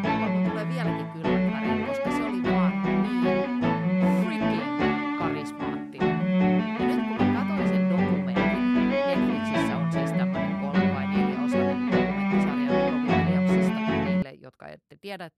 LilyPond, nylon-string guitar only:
\new Staff \with { instrumentName = "Nylon-string guitar" } { \time 3/4 \key d \major \tempo 4 = 152 <e a cis' e'>8 r8 <e a cis' e'>8 r8 <e a cis' e'>8 r8 | <b, d a b fis'>8 r8 <b, d a b fis'>8 r8 <b, d a b fis'>8 r8 | <b, e g b fis'>8 r8 <b, e g b fis'>8 r8 <b, e g b fis'>8 r8 | <e b cis' e'>8 r8 <e b cis' e'>8 r8 <e b cis' e'>8 r8 |
<d a cis' fis'>8 r8 <d a cis' fis'>8 r8 <d a cis' fis'>8 r8 | <d a d' fis'>8 r8 <d a d' fis'>8 r8 <d a d' fis'>8 r8 | <b, d g b g'>8 r8 <b, d g b g'>8 r8 <b, d g b g'>8 r8 | <b, d g b e'>8 r8 <b, d g b e'>8 r8 <b, d g b e'>8 r8 |
<e a cis' e'>8 r8 <e a cis' e'>8 r8 <e a cis' e'>8 r8 | <g b fis'>8 r8 <g b fis'>8 r8 <g b fis'>8 r8 | <b, e g b fis'>8 r8 <b, e g b fis'>8 r8 <b, e g b fis'>8 r8 | <cis e a cis' fis'>8 r8 <cis e a cis' fis'>8 r8 <cis e a cis' fis'>8 r8 | }